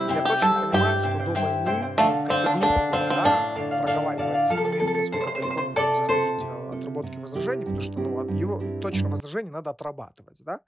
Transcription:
Already playing: E4
0.08 C3 E4 G4 C5 E5 G5, shaker
0.25 G4
0.40 G3 E4 A4 C5 E5 G5
0.56 E4 C5 G5
0.72 G2 E4 G4 C5 E5 G5, shaker
1.03 C3 E4 C5 E5 G5
1.19 E4 C5 G5
1.35 G3 E4 G4 C5 E5 G5, shaker
1.66 C3 E4 C5 E5 G5
1.82 E4 C5 G5
1.98 D3 A3 A4 D5 F5, shaker
2.28 D3 C4 A4 D5 F5
2.44 D4 D5 F5
2.60 D3 D4 A4 D5 F5, shaker
2.92 D3 C4 A4 D5 F5
3.07 C4 D5 F5
3.23 A2 D4 A4 D5 F5, shaker
3.55 D3 A4 D5 F5
3.71 D5 F5
3.86 D3 A4 D5 F5, shaker
4.18 D3 A4 D5 F5
4.34 D5 F5
4.50 F3 F4 A4
4.57 A4
4.65 A4
4.72 A4
4.80 C4 F4 A4
4.87 A4
4.94 A4
5.12 C3 A4 C5
5.21 C5
5.27 C5
5.35 C5
5.42 C4 F4 A4 C5
5.51 C5
5.57 C5
5.76 C3 A4 D5
6.08 C4 F4 A4 C5
6.40 C3
6.72 C4 F4 A4
7.03 C3
7.35 C4 E4 G4
7.66 G2
7.97 C4 E4 G4
8.28 G2
8.60 C4 E4 G4
8.92 G2

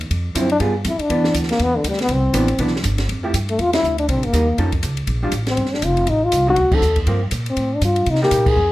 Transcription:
Already playing: D#2
0.01 ride
0.10 F2, kick, ride
0.35 F#2 D3 F3 C4 E4, kick, hi-hat pedal, ride
0.39 C4
0.50 D4, ride
0.60 G2 G3 B3 F4 G#4, kick, ride
0.85 F2, kick, hi-hat pedal, ride
0.89 E4
0.99 D4, muted upright bass stroke, ride
1.10 E2 E3 B3 D4, kick, ride
1.24 snare
1.34 D2, kick, hi-hat pedal, ride
1.43 snare
1.49 A#3, snare, ride
1.59 E2 B3, kick, ride
1.76 D3
1.84 D2, kick, hi-hat pedal, ride
1.88 G3
1.93 snare
1.99 B3, snare, ride
2.09 C2, kick, ride
2.13 C4
2.33 A1 E3 B3 D4, kick, hi-hat pedal, ride
2.48 ride
2.59 B1 E3 B3 D4, kick, ride
2.67 snare
2.76 snare
2.83 G1, kick, hi-hat pedal, ride
2.98 snare, ride
3.09 F2, kick, ride
3.23 F3 A3 E4 G4
3.34 G2, kick, hi-hat pedal, ride
3.49 A3, ride
3.59 E2 F4, kick, ride
3.73 E4, snare, ride
3.83 D2, hi-hat pedal
3.98 D4, ride
4.08 C2 C4, kick, ride
4.16 A#1
4.23 G1 A#3, ride
4.33 D#2 G3 A#3 D#4, kick, hi-hat pedal, ride
4.58 F2 F3 C#4 D#4 A4, kick, ride
4.72 kick, ride
4.83 C#2, kick, hi-hat pedal, ride
4.97 ride
5.07 A#1, kick, ride
5.23 G3 D4 F4
5.32 A1, kick, hi-hat pedal, ride
5.47 C4, snare, ride
5.57 G1, kick, ride
5.66 snare
5.74 D4, snare
5.82 F1 F4, kick, hi-hat pedal, ride
5.97 ride
6.07 A1 D#4, kick, ride
6.24 F4
6.32 C2, kick, hi-hat pedal, ride
6.47 D3 F#3 C4 D#4 F#4
6.56 D2, kick, ride
6.72 D3 F#3 C4 D#4 A4, kick, crash
6.82 D#2, hi-hat pedal
6.96 kick, ride
7.07 G2 F3 A#3 C4, kick, ride
7.31 A#2, kick, hi-hat pedal, ride
7.46 C4, ride
7.57 A2, kick, ride
7.75 D4
7.81 G2 F4, kick, hi-hat pedal, ride
7.96 ride
8.06 C3 D#4, kick, ride
8.15 snare
8.22 G3 A#3 D#4 G4, snare
8.31 A#2, kick, hi-hat pedal, ride
8.46 G#4, kick, crash
8.56 F2

